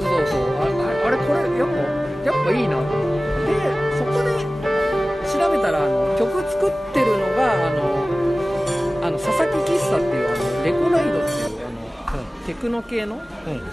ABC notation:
X:1
M:4/4
L:1/16
Q:1/4=104
K:none
V:1 name="Horsehead fiddle"
c A G2 G F A2 G G F2 D3 z | c A G2 G F A2 G2 A2 G3 z | A2 G2 G4 G6 z2 | c2 A4 G2 F2 G3/2 G/2 F3 z |
c A G2 G F A2 G G F2 D3 z |]
V:2 name="Lute" clef=bass
[C,G,]2 [C,G,] [C,G,] [C,G,]2 z [C,G,] [C,G,]2 [C,G,] [C,G,] [C,G,]2 [C,G,]2 | [D,A,]2 [D,A,] [D,A,] [D,A,]2 z [D,A,] [D,A,]2 [D,A,] [D,A,] [D,A,]2 [D,A,]2 | [G,D]2 [G,D] [G,D] [G,D]2 z [G,D] [G,D]2 [G,D] [G,D] [G,D]2 [G,D]2 | [C,G,]2 [C,G,] [C,G,] [C,G,]2 z [C,G,] [C,G,]2 [C,G,] [C,G,] [C,G,]2 [C,G,]2 |
[C,G,]2 [C,G,] [C,G,] [C,G,]2 z [C,G,] [C,G,]2 [C,G,] [C,G,] [C,G,]2 [C,G,]2 |]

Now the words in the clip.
そうそうそう。あああれこれやっぱやっぱいいなと思って。でそこで調べたらあの曲作ってるのがあのあの佐々木喫茶っていうあのレコライドっていうあの、テクノ系のうん。